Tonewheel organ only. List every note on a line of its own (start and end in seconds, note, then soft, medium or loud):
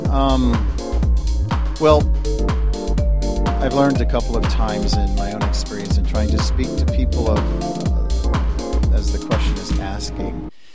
0.43 0.53 A#3 medium
0.43 0.53 C#4 medium
0.43 0.53 F4 medium
0.43 0.53 G#4 medium
0.43 0.53 C5 medium
0.78 0.97 A#3 medium
0.78 0.97 C#4 medium
0.78 0.98 F4 medium
0.78 0.98 G#4 medium
0.78 0.98 C5 loud
2.38 2.48 G3 medium
2.38 2.48 A#3 medium
2.38 2.48 D4 medium
2.38 2.48 F4 medium
2.38 2.49 A4 loud
2.73 2.93 G3 medium
2.73 2.93 A#3 medium
2.73 2.93 D4 medium
2.73 2.93 F4 medium
2.73 2.93 A4 medium
3.22 3.81 G3 medium
3.22 3.81 A#3 medium
3.22 3.82 D4 medium
3.22 3.82 F4 medium
3.22 3.82 A4 loud
3.85 3.94 G3 medium
3.85 3.94 A#3 medium
3.85 3.94 D4 medium
3.85 3.94 F4 medium
3.85 3.94 A4 medium
4.33 4.43 F3 medium
4.33 4.43 G#3 medium
4.33 4.43 C4 medium
4.33 4.44 D#4 medium
4.33 4.44 G4 medium
4.68 4.88 F3 medium
4.68 4.88 G#3 medium
4.68 4.88 C4 medium
4.68 4.88 D#4 medium
4.68 4.88 G4 loud
6.28 6.38 D3 medium
6.28 6.39 F3 medium
6.28 6.39 A3 medium
6.28 6.39 C4 medium
6.28 6.39 E4 loud
6.63 6.83 D3 medium
6.63 6.83 F3 medium
6.63 6.83 A3 medium
6.63 6.83 C4 medium
6.63 6.83 E4 medium
7.12 7.72 D3 medium
7.12 7.72 F3 medium
7.12 7.72 A3 medium
7.12 7.72 C4 medium
7.12 7.72 E4 loud
7.75 7.84 D3 medium
7.75 7.84 F3 medium
7.75 7.84 A3 medium
7.75 7.84 C4 medium
7.75 7.85 E4 medium
8.24 8.34 A#3 medium
8.24 8.34 C#4 medium
8.24 8.34 F4 medium
8.24 8.34 G#4 medium
8.24 8.34 C5 medium
8.58 8.78 A#3 medium
8.58 8.78 C#4 medium
8.58 8.78 F4 medium
8.58 8.78 G#4 medium
8.58 8.78 C5 loud
10.19 10.29 G3 medium
10.19 10.29 A#3 medium
10.19 10.29 D4 medium
10.19 10.29 F4 medium
10.19 10.29 A4 medium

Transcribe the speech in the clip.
Um, well, I've learned a couple of times in my own experience in trying to speak to people of, uh, as the question is asking,